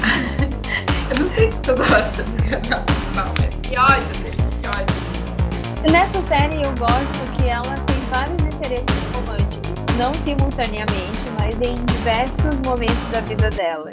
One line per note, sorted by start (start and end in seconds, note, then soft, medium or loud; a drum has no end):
0.01 0.12 G#1 medium
0.01 closed hi-hat soft
0.14 0.25 C#2 medium
0.14 closed hi-hat loud
0.26 0.37 C#2 medium
0.26 closed hi-hat soft
0.39 0.50 G#1 loud
0.39 kick loud
0.39 closed hi-hat medium
0.51 0.62 G#1 medium
0.51 closed hi-hat soft
0.64 0.75 G#1 loud
0.64 closed hi-hat medium
0.76 0.87 F#1 medium
0.76 closed hi-hat soft
0.89 1.00 G#1 loud
0.89 kick loud
0.89 snare loud
0.89 clap loud
0.89 closed hi-hat medium
1.01 1.12 G#1 medium
1.01 closed hi-hat soft
1.14 1.25 G#1 medium
1.14 closed hi-hat loud
1.26 1.37 G#1 medium
1.26 closed hi-hat soft
1.39 1.50 G#1 loud
1.39 kick loud
1.39 closed hi-hat medium
1.51 1.62 G#1 medium
1.51 closed hi-hat soft
1.64 1.75 G#1 loud
1.64 closed hi-hat loud
1.76 1.87 G#1 medium
1.76 closed hi-hat soft
1.89 2.00 G#1 loud
1.89 kick loud
1.89 snare loud
1.89 clap loud
1.89 closed hi-hat medium
2.01 2.12 G#1 medium
2.01 closed hi-hat soft
2.14 2.25 G#1 medium
2.14 closed hi-hat loud
2.26 2.37 G#1 medium
2.26 closed hi-hat soft
2.39 2.50 D#1 loud
2.39 kick loud
2.39 closed hi-hat medium
2.51 2.62 D#1 medium
2.51 closed hi-hat soft
2.64 2.75 D#1 medium
2.64 closed hi-hat medium
2.76 2.87 D#1 medium
2.76 closed hi-hat soft
2.89 3.00 D#2 loud
2.89 kick loud
2.89 snare loud
2.89 clap loud
2.89 closed hi-hat medium
3.01 3.12 D#1 medium
3.01 closed hi-hat soft
3.14 3.25 D#1 medium
3.14 snare soft
3.14 closed hi-hat medium
3.26 3.37 D#2 medium
3.26 closed hi-hat soft
3.39 3.50 D#1 loud
3.39 kick loud
3.39 closed hi-hat medium
3.51 3.62 D#1 medium
3.51 closed hi-hat soft
3.64 3.75 D#1 medium
3.64 closed hi-hat medium
3.76 3.87 D#1 medium
3.76 closed hi-hat soft
3.89 4.00 D#1 loud
3.89 kick loud
3.89 snare loud
3.89 clap loud
3.89 closed hi-hat medium
4.01 4.12 D#2 medium
4.01 closed hi-hat soft
4.14 4.25 D#1 medium
4.14 closed hi-hat medium
4.26 4.37 D#1 medium
4.26 closed hi-hat soft
4.39 4.50 A#1 loud
4.39 kick loud
4.39 closed hi-hat medium
4.51 4.62 A#1 medium
4.51 closed hi-hat soft
4.64 4.75 A#1 medium
4.64 closed hi-hat medium
4.76 4.87 G#1 medium
4.76 closed hi-hat soft
4.89 5.00 A#1 loud
4.89 kick loud
4.89 snare loud
4.89 clap loud
4.89 closed hi-hat medium
5.01 5.12 A#1 medium
5.01 closed hi-hat soft
5.14 5.25 A#1 loud
5.14 closed hi-hat medium
5.26 5.37 A#1 medium
5.26 closed hi-hat soft
5.39 5.50 A#1 loud
5.39 kick loud
5.39 closed hi-hat medium
5.51 5.62 A#1 medium
5.51 snare soft
5.51 closed hi-hat soft
5.64 5.75 A#1 loud
5.64 closed hi-hat medium
5.77 5.87 A#1 medium
5.77 closed hi-hat soft
5.89 6.00 A#1 loud
5.89 kick loud
5.89 snare loud
5.89 clap loud
5.89 closed hi-hat medium
6.01 6.12 A#1 medium
6.01 closed hi-hat soft
6.14 6.25 A#1 medium
6.14 closed hi-hat medium
6.27 6.37 A#1 medium
6.27 closed hi-hat soft
6.39 6.50 C#2 loud
6.39 kick loud
6.39 closed hi-hat medium
6.51 6.62 C#2 medium
6.51 closed hi-hat soft
6.64 6.75 C#2 loud
6.64 closed hi-hat medium
6.76 6.87 C#2 medium
6.76 closed hi-hat soft
6.89 7.00 G#1 loud
6.89 kick loud
6.89 snare loud
6.89 clap loud
6.89 closed hi-hat medium
7.01 7.12 C#2 medium
7.01 closed hi-hat soft
7.14 7.25 C#2 medium
7.14 snare soft
7.14 closed hi-hat medium
7.26 7.37 G#1 medium
7.26 closed hi-hat soft
7.39 7.50 C#2 loud
7.39 kick loud
7.39 closed hi-hat medium
7.51 7.62 C#2 medium
7.51 closed hi-hat soft
7.64 7.75 C#2 loud
7.64 closed hi-hat medium
7.76 7.87 C#2 medium
7.76 closed hi-hat soft
7.89 8.00 C#2 loud
7.89 kick loud
7.89 snare loud
7.89 clap loud
7.89 closed hi-hat medium
8.01 8.12 G#1 medium
8.01 closed hi-hat soft
8.14 8.25 C#2 medium
8.14 closed hi-hat medium
8.26 8.37 C#2 medium
8.26 closed hi-hat soft
8.39 8.50 G#1 loud
8.39 kick loud
8.39 closed hi-hat medium
8.51 8.62 G#1 medium
8.51 closed hi-hat soft
8.64 8.75 G#1 medium
8.64 closed hi-hat medium
8.76 8.87 F#1 medium
8.76 closed hi-hat soft
8.89 9.00 G#1 loud
8.89 kick loud
8.89 snare loud
8.89 clap loud
8.89 closed hi-hat medium
9.01 9.12 G#1 medium
9.01 closed hi-hat soft
9.14 9.25 G#1 loud
9.14 closed hi-hat medium
9.26 9.37 G#1 medium
9.26 closed hi-hat soft
9.39 9.50 G#1 loud
9.39 kick loud
9.39 closed hi-hat medium
9.51 9.62 G#1 medium
9.51 closed hi-hat soft
9.64 9.75 G#1 loud
9.64 closed hi-hat medium
9.76 9.87 G#1 medium
9.76 closed hi-hat soft
9.89 10.00 G#1 loud
9.89 kick loud
9.89 snare loud
9.89 clap loud
9.89 closed hi-hat medium
10.01 10.12 G#1 medium
10.01 closed hi-hat soft
10.14 10.25 G#1 loud
10.14 closed hi-hat loud
10.26 10.37 G#1 medium
10.26 closed hi-hat soft
10.39 10.50 D#1 loud
10.39 kick loud
10.39 closed hi-hat medium
10.51 10.62 D#1 medium
10.51 closed hi-hat soft
10.64 10.75 D#1 medium
10.64 closed hi-hat loud
10.76 10.87 D#1 medium
10.76 closed hi-hat soft
10.89 11.00 D#2 loud
10.89 kick loud
10.89 snare loud
10.89 clap loud
10.89 closed hi-hat medium
11.01 11.12 D#1 medium
11.01 closed hi-hat soft
11.14 11.25 D#1 medium
11.14 snare soft
11.14 closed hi-hat loud
11.26 11.37 D#2 medium
11.26 closed hi-hat soft
11.39 11.50 D#1 loud
11.39 kick loud
11.39 closed hi-hat medium
11.51 11.62 D#1 medium
11.51 closed hi-hat soft
11.64 11.75 D#1 loud
11.64 closed hi-hat loud
11.76 11.87 D#1 medium
11.76 closed hi-hat soft
11.89 12.00 D#1 loud
11.89 kick loud
11.89 snare loud
11.89 clap loud
11.89 closed hi-hat medium
12.01 12.12 D#2 medium
12.01 closed hi-hat soft
12.14 12.25 D#1 medium
12.14 closed hi-hat loud
12.26 12.37 D#1 medium
12.26 closed hi-hat soft
12.39 12.50 A#1 loud
12.39 kick loud
12.39 closed hi-hat medium
12.51 12.62 A#1 medium
12.51 closed hi-hat soft
12.64 12.75 A#1 loud
12.64 closed hi-hat loud
12.76 12.87 G#1 medium
12.76 closed hi-hat soft
12.89 13.00 A#1 loud
12.89 kick loud
12.89 snare loud
12.89 clap loud
12.89 closed hi-hat medium
13.01 13.12 A#1 medium
13.01 closed hi-hat soft
13.14 13.25 A#1 loud
13.14 closed hi-hat loud
13.26 13.37 A#1 medium
13.26 closed hi-hat soft
13.39 13.50 F#2 loud
13.39 kick loud
13.39 closed hi-hat medium
13.51 13.58 F#1 medium
13.51 snare soft
13.51 closed hi-hat soft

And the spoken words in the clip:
eu não sei se tu gosta do casal principal, mas que ódio deles, que ódio. Nessa série eu gosto que ela tem vários interesses românticos, não simultaneamente, mas em diversos momentos da vida dela.